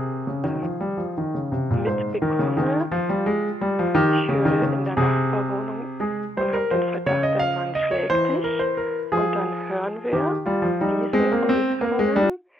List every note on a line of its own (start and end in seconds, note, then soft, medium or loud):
0.00 0.27 C3 medium
0.00 1.49 G#4 medium
0.27 0.46 C#3 medium
0.44 0.63 D#3 medium
0.62 0.81 F3 medium
0.81 0.99 G3 medium
0.97 1.16 F3 medium
1.18 1.35 D#3 medium
1.34 1.53 C#3 medium
1.52 1.70 C3 medium
1.70 1.88 A#2 medium
1.87 2.09 G#2 medium
1.87 2.09 C5 medium
2.22 2.40 D#3 medium
2.22 2.44 A#4 medium
2.39 2.57 C#3 medium
2.57 2.79 D#3 medium
2.57 2.79 G#4 medium
2.92 3.09 F3 medium
2.92 3.92 F4 medium
3.09 3.26 G3 medium
3.26 3.48 G#3 medium
3.61 3.78 G3 medium
3.79 3.95 F3 loud
3.95 4.16 D#3 loud
3.95 4.95 G4 medium
4.29 4.46 C#3 medium
4.45 4.63 D#3 loud
4.62 4.84 C#3 medium
4.97 5.99 C3 loud
4.97 5.98 G#4 medium
6.00 6.22 G#3 medium
6.00 6.23 G#4 medium
6.37 6.59 G3 medium
6.37 6.54 C5 medium
6.53 6.71 A#4 medium
6.71 6.93 F3 medium
6.71 6.93 C5 medium
7.06 8.07 C#3 medium
7.06 7.23 C#5 medium
7.23 7.40 D#5 medium
7.39 7.61 F5 medium
7.75 7.92 D#5 medium
7.91 8.09 C#5 medium
8.10 9.09 E3 medium
8.10 8.31 C5 loud
8.44 8.61 A#4 medium
8.59 8.77 C5 medium
8.77 8.99 A#4 medium
9.12 10.11 F3 medium
9.12 10.11 G#4 medium
10.13 10.34 D#3 medium
10.13 10.34 G4 medium
10.46 10.64 G3 medium
10.46 10.67 F4 medium
10.62 10.80 F3 medium
10.81 11.02 G3 medium
10.81 11.02 D#4 medium
11.13 11.31 G#3 loud
11.13 11.48 C4 medium
11.32 11.49 A#3 medium
11.49 11.70 C4 loud
11.81 11.99 A#3 medium
11.99 12.17 G#3 loud
12.16 12.30 G3 loud
12.16 12.30 D4 medium